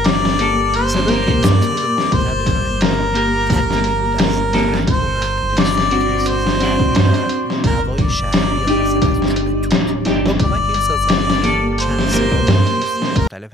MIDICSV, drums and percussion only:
0, 0, Header, 1, 2, 480
1, 0, Start_track
1, 0, Key_signature, -2, "minor"
1, 0, Tempo, 689655
1, 1477, Time_signature, 4, 2, 24, 8
1, 9239, End_track
2, 0, Start_track
2, 0, Title_t, "Drums"
2, 31, Note_on_c, 9, 42, 83
2, 39, Note_on_c, 9, 38, 108
2, 101, Note_off_c, 9, 42, 0
2, 109, Note_off_c, 9, 38, 0
2, 175, Note_on_c, 9, 38, 55
2, 245, Note_off_c, 9, 38, 0
2, 272, Note_on_c, 9, 42, 64
2, 341, Note_off_c, 9, 42, 0
2, 512, Note_on_c, 9, 42, 88
2, 582, Note_off_c, 9, 42, 0
2, 655, Note_on_c, 9, 38, 43
2, 725, Note_off_c, 9, 38, 0
2, 752, Note_on_c, 9, 42, 56
2, 760, Note_on_c, 9, 38, 37
2, 821, Note_off_c, 9, 42, 0
2, 830, Note_off_c, 9, 38, 0
2, 889, Note_on_c, 9, 36, 90
2, 958, Note_off_c, 9, 36, 0
2, 993, Note_on_c, 9, 42, 82
2, 1002, Note_on_c, 9, 38, 109
2, 1063, Note_off_c, 9, 42, 0
2, 1071, Note_off_c, 9, 38, 0
2, 1129, Note_on_c, 9, 42, 42
2, 1199, Note_off_c, 9, 42, 0
2, 1233, Note_on_c, 9, 42, 60
2, 1303, Note_off_c, 9, 42, 0
2, 1377, Note_on_c, 9, 38, 34
2, 1447, Note_off_c, 9, 38, 0
2, 1475, Note_on_c, 9, 36, 102
2, 1475, Note_on_c, 9, 42, 83
2, 1545, Note_off_c, 9, 36, 0
2, 1545, Note_off_c, 9, 42, 0
2, 1715, Note_on_c, 9, 36, 83
2, 1716, Note_on_c, 9, 42, 60
2, 1784, Note_off_c, 9, 36, 0
2, 1786, Note_off_c, 9, 42, 0
2, 1954, Note_on_c, 9, 42, 81
2, 1963, Note_on_c, 9, 38, 108
2, 2024, Note_off_c, 9, 42, 0
2, 2032, Note_off_c, 9, 38, 0
2, 2195, Note_on_c, 9, 42, 63
2, 2264, Note_off_c, 9, 42, 0
2, 2435, Note_on_c, 9, 36, 99
2, 2436, Note_on_c, 9, 42, 85
2, 2504, Note_off_c, 9, 36, 0
2, 2505, Note_off_c, 9, 42, 0
2, 2578, Note_on_c, 9, 38, 33
2, 2647, Note_off_c, 9, 38, 0
2, 2672, Note_on_c, 9, 42, 63
2, 2742, Note_off_c, 9, 42, 0
2, 2912, Note_on_c, 9, 42, 84
2, 2920, Note_on_c, 9, 38, 108
2, 2982, Note_off_c, 9, 42, 0
2, 2990, Note_off_c, 9, 38, 0
2, 3154, Note_on_c, 9, 42, 60
2, 3162, Note_on_c, 9, 38, 40
2, 3224, Note_off_c, 9, 42, 0
2, 3232, Note_off_c, 9, 38, 0
2, 3296, Note_on_c, 9, 38, 48
2, 3366, Note_off_c, 9, 38, 0
2, 3393, Note_on_c, 9, 36, 96
2, 3393, Note_on_c, 9, 42, 84
2, 3462, Note_off_c, 9, 42, 0
2, 3463, Note_off_c, 9, 36, 0
2, 3633, Note_on_c, 9, 42, 65
2, 3702, Note_off_c, 9, 42, 0
2, 3875, Note_on_c, 9, 42, 86
2, 3883, Note_on_c, 9, 38, 109
2, 3945, Note_off_c, 9, 42, 0
2, 3953, Note_off_c, 9, 38, 0
2, 4020, Note_on_c, 9, 38, 53
2, 4089, Note_off_c, 9, 38, 0
2, 4115, Note_on_c, 9, 42, 64
2, 4184, Note_off_c, 9, 42, 0
2, 4356, Note_on_c, 9, 42, 84
2, 4426, Note_off_c, 9, 42, 0
2, 4500, Note_on_c, 9, 38, 41
2, 4569, Note_off_c, 9, 38, 0
2, 4596, Note_on_c, 9, 42, 64
2, 4605, Note_on_c, 9, 38, 37
2, 4666, Note_off_c, 9, 42, 0
2, 4674, Note_off_c, 9, 38, 0
2, 4729, Note_on_c, 9, 36, 93
2, 4799, Note_off_c, 9, 36, 0
2, 4836, Note_on_c, 9, 42, 80
2, 4844, Note_on_c, 9, 38, 104
2, 4906, Note_off_c, 9, 42, 0
2, 4914, Note_off_c, 9, 38, 0
2, 4970, Note_on_c, 9, 42, 41
2, 5039, Note_off_c, 9, 42, 0
2, 5076, Note_on_c, 9, 42, 60
2, 5146, Note_off_c, 9, 42, 0
2, 5220, Note_on_c, 9, 38, 32
2, 5289, Note_off_c, 9, 38, 0
2, 5315, Note_on_c, 9, 36, 105
2, 5316, Note_on_c, 9, 42, 85
2, 5385, Note_off_c, 9, 36, 0
2, 5386, Note_off_c, 9, 42, 0
2, 5555, Note_on_c, 9, 36, 84
2, 5555, Note_on_c, 9, 42, 58
2, 5625, Note_off_c, 9, 36, 0
2, 5625, Note_off_c, 9, 42, 0
2, 5794, Note_on_c, 9, 42, 81
2, 5803, Note_on_c, 9, 38, 106
2, 5864, Note_off_c, 9, 42, 0
2, 5872, Note_off_c, 9, 38, 0
2, 6038, Note_on_c, 9, 42, 66
2, 6108, Note_off_c, 9, 42, 0
2, 6276, Note_on_c, 9, 36, 110
2, 6276, Note_on_c, 9, 42, 81
2, 6346, Note_off_c, 9, 36, 0
2, 6346, Note_off_c, 9, 42, 0
2, 6418, Note_on_c, 9, 38, 34
2, 6487, Note_off_c, 9, 38, 0
2, 6516, Note_on_c, 9, 42, 64
2, 6585, Note_off_c, 9, 42, 0
2, 6755, Note_on_c, 9, 42, 76
2, 6763, Note_on_c, 9, 38, 107
2, 6824, Note_off_c, 9, 42, 0
2, 6833, Note_off_c, 9, 38, 0
2, 6995, Note_on_c, 9, 42, 65
2, 7004, Note_on_c, 9, 38, 41
2, 7065, Note_off_c, 9, 42, 0
2, 7073, Note_off_c, 9, 38, 0
2, 7138, Note_on_c, 9, 38, 48
2, 7208, Note_off_c, 9, 38, 0
2, 7235, Note_on_c, 9, 42, 81
2, 7236, Note_on_c, 9, 36, 98
2, 7305, Note_off_c, 9, 36, 0
2, 7305, Note_off_c, 9, 42, 0
2, 7477, Note_on_c, 9, 42, 62
2, 7546, Note_off_c, 9, 42, 0
2, 7716, Note_on_c, 9, 42, 81
2, 7724, Note_on_c, 9, 38, 108
2, 7785, Note_off_c, 9, 42, 0
2, 7794, Note_off_c, 9, 38, 0
2, 7862, Note_on_c, 9, 38, 55
2, 7931, Note_off_c, 9, 38, 0
2, 7960, Note_on_c, 9, 42, 63
2, 8029, Note_off_c, 9, 42, 0
2, 8200, Note_on_c, 9, 42, 89
2, 8269, Note_off_c, 9, 42, 0
2, 8342, Note_on_c, 9, 38, 42
2, 8411, Note_off_c, 9, 38, 0
2, 8441, Note_on_c, 9, 42, 60
2, 8449, Note_on_c, 9, 38, 38
2, 8510, Note_off_c, 9, 42, 0
2, 8519, Note_off_c, 9, 38, 0
2, 8572, Note_on_c, 9, 36, 91
2, 8642, Note_off_c, 9, 36, 0
2, 8680, Note_on_c, 9, 42, 79
2, 8688, Note_on_c, 9, 38, 107
2, 8749, Note_off_c, 9, 42, 0
2, 8757, Note_off_c, 9, 38, 0
2, 8816, Note_on_c, 9, 42, 42
2, 8885, Note_off_c, 9, 42, 0
2, 8919, Note_on_c, 9, 42, 62
2, 8989, Note_off_c, 9, 42, 0
2, 9061, Note_on_c, 9, 38, 34
2, 9130, Note_off_c, 9, 38, 0
2, 9157, Note_on_c, 9, 36, 102
2, 9158, Note_on_c, 9, 42, 83
2, 9226, Note_off_c, 9, 36, 0
2, 9227, Note_off_c, 9, 42, 0
2, 9239, End_track
0, 0, End_of_file